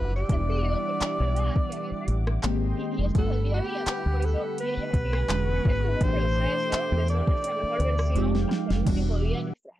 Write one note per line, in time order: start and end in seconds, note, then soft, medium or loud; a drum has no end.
0.00 0.22 F#1 medium
0.00 0.26 B2 medium
0.00 0.25 E3 medium
0.00 0.26 G3 medium
0.00 0.26 D4 medium
0.00 2.40 G4 medium
0.00 0.14 B4 medium
0.00 2.40 E5 medium
0.00 0.27 F#5 medium
0.00 2.40 F#5 medium
0.00 2.40 D6 medium
0.16 2.25 D5 loud
0.28 0.74 E1 loud
0.28 2.39 E3 medium
0.28 2.40 G3 medium
0.28 2.40 B3 medium
0.28 2.41 D4 medium
0.28 kick loud
0.28 closed hi-hat medium
0.32 2.41 E4 medium
1.01 muted fingered electric bass stroke medium
1.01 clap loud
1.01 closed hi-hat medium
1.20 1.49 B1 medium
1.36 closed hi-hat medium
1.56 kick medium
1.72 closed hi-hat medium
1.92 muted fingered electric bass stroke soft
2.08 2.37 A1 medium
2.08 closed hi-hat medium
2.27 cross-stick loud
2.43 2.72 G#1 loud
2.43 3.15 D#3 medium
2.43 3.14 G#3 medium
2.43 3.15 G#3 medium
2.43 3.15 A#3 medium
2.43 3.16 C4 medium
2.43 3.16 G4 medium
2.43 3.15 D#5 medium
2.43 3.14 G5 medium
2.43 3.14 C6 medium
2.43 clap loud
2.43 closed hi-hat medium
2.99 3.12 F1 medium
3.14 3.59 G1 loud
3.14 5.25 D3 medium
3.14 5.25 G3 medium
3.14 5.26 A3 medium
3.14 5.26 B3 medium
3.14 5.27 G4 medium
3.14 5.98 B4 medium
3.14 5.27 F#5 medium
3.14 5.27 B5 medium
3.14 kick loud
3.14 closed hi-hat medium
3.18 3.50 A4 medium
3.54 4.27 G4 medium
3.86 muted fingered electric bass stroke medium
3.86 clap loud
3.86 closed hi-hat medium
4.06 4.35 D2 medium
4.22 4.60 A4 medium
4.22 closed hi-hat medium
4.58 6.05 B4 loud
4.58 closed hi-hat medium
4.77 muted fingered electric bass stroke medium
4.94 5.22 B1 medium
4.94 kick medium
4.94 closed hi-hat medium
5.13 cross-stick loud
5.29 5.58 E1 loud
5.29 6.01 D3 medium
5.29 6.01 G#3 medium
5.29 6.01 B3 medium
5.29 6.02 C#4 medium
5.29 6.02 F#4 medium
5.29 6.00 G#4 medium
5.29 6.00 F#5 medium
5.29 6.00 C#6 medium
5.29 clap loud
5.29 closed hi-hat medium
5.65 5.94 G#1 medium
5.65 kick loud
6.00 6.45 A1 loud
6.00 8.12 B2 medium
6.00 8.11 E3 medium
6.00 8.11 A3 medium
6.00 8.12 D4 medium
6.00 8.13 G4 medium
6.00 8.13 A4 medium
6.00 7.09 C5 loud
6.00 8.13 E5 medium
6.00 8.13 G5 medium
6.00 8.13 D6 medium
6.00 kick loud
6.00 closed hi-hat medium
6.72 muted fingered electric bass stroke medium
6.72 clap loud
6.72 closed hi-hat medium
6.92 7.21 E2 medium
7.08 8.48 D5 loud
7.08 closed hi-hat medium
7.27 kick medium
7.44 closed hi-hat medium
7.63 muted fingered electric bass stroke soft
7.80 8.17 D2 medium
7.80 closed hi-hat medium
7.99 cross-stick loud
8.15 8.44 F1 loud
8.15 8.87 F3 medium
8.15 8.86 G#3 medium
8.15 8.87 G#3 medium
8.15 8.87 C4 medium
8.15 8.87 D#4 medium
8.15 8.88 G4 medium
8.15 8.86 F5 medium
8.15 8.86 G5 medium
8.15 closed hi-hat medium
8.35 snare medium
8.51 snare medium
8.70 8.83 F1 medium
8.70 snare medium
8.85 9.31 E1 loud
8.85 9.54 B2 medium
8.85 9.54 E3 medium
8.85 9.54 G3 medium
8.85 9.54 D4 medium
8.85 9.54 E5 medium
8.85 9.54 F#5 medium
8.85 9.54 D6 medium
8.85 kick loud
8.85 closed hi-hat medium
8.85 crash loud
8.89 9.54 F#4 medium